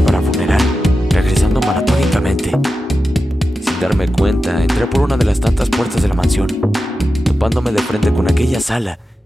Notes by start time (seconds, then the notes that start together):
Already playing: C#3 F#3 G#3 B3 D#4 F#4 G#4
0.08 C#2, kick, closed hi-hat
0.34 closed hi-hat, high conga
0.48 C#2
0.59 snare, clap, closed hi-hat, muted conga
0.85 B1, kick, closed hi-hat, high conga, low conga
1.11 G#1, kick, closed hi-hat
1.36 F#1 B3 D#4 F#4 G#4, kick, closed hi-hat
1.51 high conga
1.62 F#5, snare, closed hi-hat, muted conga
1.76 F#4 D#5, muted conga, high conga
1.87 D2 C#5, snare, open hi-hat, low conga
2.02 D#4 B4, snare, low conga
2.13 C#2 B3 D#4 F#4 G#4, kick, closed hi-hat, muted conga
2.28 muted conga
2.39 closed hi-hat, high conga
2.53 C#3
2.64 snare, clap, closed hi-hat, muted conga
2.90 C#2, closed hi-hat, high conga, low conga
3.05 closed hi-hat
3.16 C#2, kick, closed hi-hat, muted conga
3.31 muted conga
3.41 kick, closed hi-hat
3.56 closed hi-hat, high conga
3.67 snare, clap, closed hi-hat
3.81 muted conga, high conga
3.92 A#1, kick, closed hi-hat, low conga
4.07 low conga
4.18 A1 B3 D4 E4 G4, kick, closed hi-hat, muted conga
4.32 muted conga
4.44 closed hi-hat, high conga
4.58 A1
4.69 snare, clap, closed hi-hat, muted conga
4.95 B1, kick, closed hi-hat, high conga, low conga
5.10 closed hi-hat
5.21 A1, kick, closed hi-hat, muted conga
5.46 G1, kick, closed hi-hat
5.61 closed hi-hat, high conga
5.73 snare, clap, closed hi-hat
5.86 muted conga, high conga
5.97 A1, kick, closed hi-hat, low conga
6.13 low conga
6.23 G#1 A#3 C4 D#4 F#4, kick, closed hi-hat, muted conga
6.30 C#4
6.38 muted conga
6.49 closed hi-hat, high conga
6.63 G#2
6.74 snare, clap, closed hi-hat, muted conga
7.00 C#2, closed hi-hat, high conga, low conga
7.15 closed hi-hat
7.26 C#2, kick, closed hi-hat
7.52 kick, closed hi-hat
7.66 closed hi-hat, high conga
7.78 snare, clap, closed hi-hat, muted conga
7.91 muted conga, high conga
8.03 D#2 A#3 C#4 F4 G#4, kick, closed hi-hat, low conga
8.18 low conga
8.29 D#2, kick, closed hi-hat
8.43 muted conga
8.54 closed hi-hat, high conga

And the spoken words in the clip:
para el funeral, regresando maratónicamente. Sin darme cuenta, entré por una de las tantas puertas de la mansión topándome de frente con aquella sala